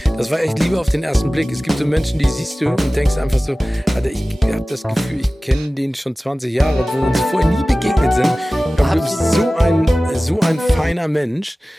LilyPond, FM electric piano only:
\new Staff \with { instrumentName = "FM electric piano" } { \time 4/4 \key a \mixolydian \tempo 4 = 110 <a e' g' cis''>2 <a e' fis' cis''>2 | <b d' a' cis''>4. <b fis' g' d''>2~ <b fis' g' d''>8 | <a e' g' cis''>2 r2 | \key b \minor <b fis' a' d''>2.~ <b fis' a' d''>8 <b fis' a' d''>8 |
<b e' g' d''>1 | }